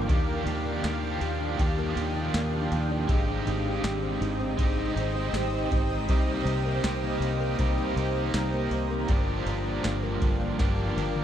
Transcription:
Already playing: G2 F3 A#3 D4 G4 F5 G5
0.08 D#2 D#3 F3 A#3 D4 G4 D#6, kick, ride
0.29 A#3
0.46 D#2 G4, ride
0.66 D4
0.83 D#2 F3 A#3 D4, snare, ride, tambourine
0.88 G4
1.03 D4
1.21 D#2 G4, ride
1.40 D4
1.57 D#2 D#3 F3 A#3 G4, kick, ride
1.63 D4 G4
1.79 A#3
1.96 D#2 G4, ride
2.16 D4
2.34 D#2 A#3, snare, ride, tambourine
2.53 D4
2.72 D#2 G4, ride
2.91 D4
3.07 G#1 G#2 G#3 C4 D#4 C5 D#5 G5, kick, ride
3.12 D#4 G4
3.28 G3
3.46 G#1 D#4, ride
3.65 C4
3.84 G#1 G3, snare, ride, tambourine
4.03 C4
4.21 G#1 D#4, ride
4.40 C4
4.57 G#1 G#2 G#3 C4 D#4, kick, ride
4.62 D#4 G4
4.78 G3
4.96 G#1 D#4, ride
5.15 C4
5.33 G#1 G3, snare, ride, tambourine
5.54 C4
5.71 G#1 D#4, kick, ride
5.91 C4
6.09 C2 C3 G3 A#3 D#4 G4 A#5, kick, ride
6.28 G3
6.45 C2 D#4, ride
6.66 A#3
6.83 C2 G3 A#3 D#4, snare, ride, tambourine
6.88 G4
7.04 A#3
7.20 C2 D#4, ride
7.40 A#3
7.59 C2 C3 G3 A#3 D#4 G4, kick, ride
7.78 G3
7.95 C2 D#4 G4, ride
8.00 A#3
8.15 A#3
8.34 C2 G3, snare, ride, tambourine
8.54 A#3
8.71 C2 D#4, ride
8.91 A#3
9.08 G1 G2 D3 F3 D4 A#4 F5 G5 D6, kick, ride
9.12 A#3 D4 G4
9.29 F3
9.46 G1 D4, ride
9.66 A#3
9.84 G1 F3, snare, ride, tambourine
10.03 A#3
10.22 G1 D4, kick, ride
10.40 A#3
10.59 G1 G2 D3 F3 A#3 D4 G4, kick, snare, ride
10.79 F3
10.96 G1 A#3 D4 G4, high tom, ride
11.01 F3
11.16 A#3, high tom

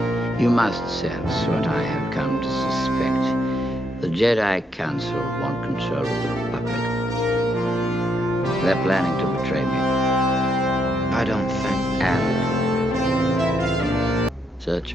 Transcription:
Already playing: A#1 A#2 A#3 A#4
0.33 F1 F2 F3 F4
1.23 A1 F2 A2 A3 A4
1.68 A1 A2 A3 A4
2.13 C2 C3 C4 C5
4.84 A#1 F3 D4 F4
5.72 F3 D4 F4
6.03 G3 G4
6.33 A3 A4
6.63 F3 A#3 D4 A#4
7.07 A#3 A#4
7.52 F3 D4 F4
8.42 C2 C3 E3 G3 C4 G4
8.87 G3 G4
9.34 E3 C4 C5
11.58 C4 C5
12.02 F1 F2 F3 A3 C4 A4
12.91 A1 F3 C4 C5
13.36 E4 E5
13.57 F4 F5
13.80 A#1 F3 A#3 D4 D5

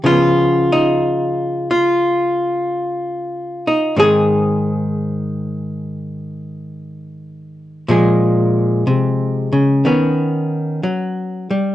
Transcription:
0.04 C#3 F3 B3 C#4 F4
0.72 D#4
1.71 F4
3.67 D#4
3.97 G#2 D#3 C4 D#4 G#4
7.88 A#2 F3 G#3 G#4
8.87 C3
9.53 C#3
9.85 D#3 B3 C#4
10.83 F#3
11.51 G3

